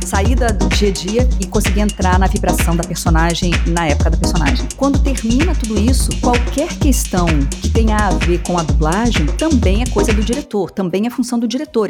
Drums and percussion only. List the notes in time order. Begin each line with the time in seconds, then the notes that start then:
0.02 closed hi-hat, high bongo
0.15 maracas
0.25 kick, claves, maracas
0.37 high bongo, maracas
0.49 kick, closed hi-hat
0.61 high conga, low conga, maracas
0.71 kick, clap, high bongo, maracas
0.85 maracas
0.95 closed hi-hat
1.08 high bongo, claves, maracas
1.19 kick, maracas
1.31 high conga, maracas
1.42 closed hi-hat, high bongo
1.55 maracas
1.66 kick, clap, maracas
1.78 high bongo, maracas
1.89 closed hi-hat, claves
2.02 high conga, maracas
2.13 kick, high bongo, maracas
2.25 low conga, maracas
2.36 closed hi-hat
2.48 high bongo, maracas
2.60 kick, clap, maracas
2.71 high conga, claves, maracas
2.83 closed hi-hat, high bongo
2.96 maracas
3.06 kick, maracas
3.18 high bongo, maracas
3.30 closed hi-hat
3.42 high conga, maracas
3.53 kick, clap, high bongo, claves, maracas
3.66 maracas
3.77 closed hi-hat
3.89 high bongo, maracas
4.00 kick, maracas
4.12 high conga, maracas
4.24 kick, closed hi-hat, high bongo
4.35 low conga, claves, maracas
4.47 kick, clap, maracas
4.59 high bongo, maracas
4.71 closed hi-hat
4.83 high conga, maracas
4.94 kick, maracas
5.06 high bongo, maracas
5.17 closed hi-hat, ride
5.30 high conga, claves, maracas
5.41 kick, clap, high bongo, maracas
5.54 maracas
5.64 closed hi-hat, ride
5.76 high bongo, maracas
5.88 kick, maracas
6.00 high conga, low conga, maracas
6.11 closed hi-hat, ride, high bongo, claves
6.23 maracas
6.34 kick, clap, maracas
6.47 high bongo, maracas
6.58 closed hi-hat, ride
6.70 high conga, maracas
6.81 kick, high bongo, maracas
6.93 claves, maracas
7.05 closed hi-hat, ride
7.17 high bongo, maracas
7.28 kick, clap, maracas
7.41 high conga, maracas
7.52 closed hi-hat, ride, high bongo
7.64 maracas
7.75 kick, claves, maracas
7.87 high bongo, maracas
7.99 kick, closed hi-hat, ride
8.11 ride, high conga, low conga, maracas
8.22 kick, clap, high bongo, maracas
8.34 maracas
8.45 closed hi-hat, ride
8.58 high bongo, claves, maracas
8.68 kick, maracas
8.81 high conga, maracas
8.92 closed hi-hat, ride, high bongo
9.05 maracas
9.15 kick, clap, maracas
9.27 high bongo, maracas
9.39 closed hi-hat, ride, claves
9.51 high conga, maracas
9.63 kick, high bongo, maracas
9.75 low conga, maracas
9.86 closed hi-hat, ride
9.98 high bongo, maracas
10.09 kick, clap, maracas
10.21 high conga, claves, maracas
10.33 closed hi-hat, ride, high bongo